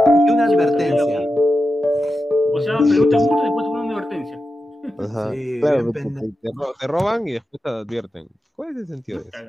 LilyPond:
\new Staff \with { instrumentName = "Celesta" } { \time 6/8 \key d \minor \tempo 4. = 41 << { f''4. r4. | <d' a' f'' a''>2.~ | <d' a' f'' a''>2. | } \\ { d'8 a'8 d''8 a'8 d''8 a'8 | r2. | r2. | } >> }